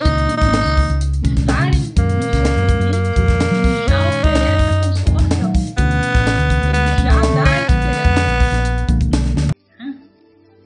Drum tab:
HH |xxxxxxoxxxxxxxox|xxxxxxxxxxxxx-ox|xxxxxxoxxxxxxxox|xxxxxxxxxxxxx-ox|
SD |---oo------oo---|---oo------ooo--|----o----o-oo---|---oo----o-oo---|
FT |----------------|----------------|----------------|----------------|
BD |o--o--o---oo--o-|o--o--o---oo--o-|o--o--o---oo--o-|o--o--o---oo--o-|

HH |xxxxxxoxxxxxxx--|
SD |--o-o--o----ooo-|
FT |---------------o|
BD |o--o--o---oo----|